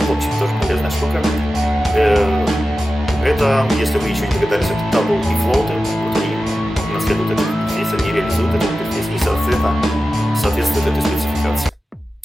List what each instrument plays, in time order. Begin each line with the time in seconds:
0.00 analog synth bass D2, overdriven electric guitar D3 A3 D4 F#4, flute A5, snare, closed hi-hat
0.30 analog synth bass A2, overdriven electric guitar A3 D4 F#4, closed hi-hat
0.61 analog synth bass D2, distorted electric guitar D3 A3 D4, flute F#5, kick, closed hi-hat
0.92 analog synth bass D2, distorted electric guitar A3 D4, closed hi-hat
1.23 analog synth bass D2, overdriven electric guitar D3 A3 D4 F#4, snare, closed hi-hat
1.53 analog synth bass D2, overdriven electric guitar A3 D4 F#4, flute F#5, closed hi-hat
1.84 analog synth bass D2, overdriven electric guitar D3 A3 D4 F#4, kick, closed hi-hat
2.15 analog synth bass D2, overdriven electric guitar A3 D4 F#4, kick, closed hi-hat
2.46 analog synth bass D2, overdriven electric guitar D3 A3 D4 F#4, snare, closed hi-hat
2.77 analog synth bass D2, overdriven electric guitar A3 D4 F#4, closed hi-hat
3.08 analog synth bass D2, distorted electric guitar D3 A3 D4, kick, closed hi-hat
3.38 analog synth bass A2, distorted electric guitar A3 D4, kick, closed hi-hat
3.69 analog synth bass D2, overdriven electric guitar D3 A3 D4 F#4, snare, closed hi-hat
3.99 analog synth bass B1, overdriven electric guitar A3 D4 F#4, closed hi-hat
4.30 analog synth bass A1, overdriven electric guitar A2 E3 A3 C#4 E4, flute A5, kick, closed hi-hat
4.61 analog synth bass A1, overdriven electric guitar A3 C#4 E4, flute A5, kick, closed hi-hat
4.91 analog synth bass A1, distorted electric guitar A2, overdriven electric guitar E3 A3 C#4 E4, snare, closed hi-hat
5.22 analog synth bass E2, overdriven electric guitar A3 C#4 E4, flute G#5, closed hi-hat
5.54 analog synth bass A1, distorted electric guitar A2 E3 A3, kick, closed hi-hat
5.83 analog synth bass A1, distorted electric guitar E3 A3, flute A5, closed hi-hat
6.14 analog synth bass A1, distorted electric guitar A2, overdriven electric guitar E3 A3 C#4 E4, snare, closed hi-hat
6.43 analog synth bass A1, overdriven electric guitar C#4 E4, flute C#6, closed hi-hat
6.47 overdriven electric guitar A3
6.75 analog synth bass A1, overdriven electric guitar A2 E3 A3 C#4 E4, flute C#6, kick, closed hi-hat
7.06 analog synth bass A1, overdriven electric guitar A3 C#4 E4, kick, closed hi-hat
7.36 analog synth bass A1, distorted electric guitar A2, overdriven electric guitar E3 A3 C#4 E4, flute E6, snare, closed hi-hat
7.68 analog synth bass A1, overdriven electric guitar A3 C#4 E4, closed hi-hat
7.99 analog synth bass A1, distorted electric guitar A2 E3 A3, kick, closed hi-hat
8.29 analog synth bass E2, distorted electric guitar E3 A3, closed hi-hat
8.59 analog synth bass A1, distorted electric guitar A2, overdriven electric guitar E3 A3 C#4 E4, snare, closed hi-hat
8.90 analog synth bass A1, overdriven electric guitar A3 C#4 E4, closed hi-hat
9.21 analog synth bass D2, overdriven electric guitar D3 A3 D4 F#4, flute C#6, kick, closed hi-hat
9.51 analog synth bass D2, overdriven electric guitar A3 D4 F#4, kick, closed hi-hat
9.81 analog synth bass D2, overdriven electric guitar D3 A3 D4 F#4, flute B5, snare, closed hi-hat
10.12 analog synth bass A2, overdriven electric guitar A3 D4 F#4, closed hi-hat
10.44 analog synth bass D2, distorted electric guitar D3 A3 D4, flute A5, kick, closed hi-hat
10.60 snare
10.73 analog synth bass D2, distorted electric guitar A3 D4, closed hi-hat
11.04 analog synth bass D2, overdriven electric guitar D3 A3 D4 F#4, snare, closed hi-hat
11.34 analog synth bass D2, overdriven electric guitar A3 D4 F#4, closed hi-hat
11.65 analog synth bass D2, overdriven electric guitar D3 A3, kick, closed hi-hat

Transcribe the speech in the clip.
в общем, тоже полезная штука. Э, это, если вы еще не догадались, это double и флоуты. Вот они наследуют этот интерфейс, они реализуют этот интерфейс и, соответственно, соответствуют этой спецификации.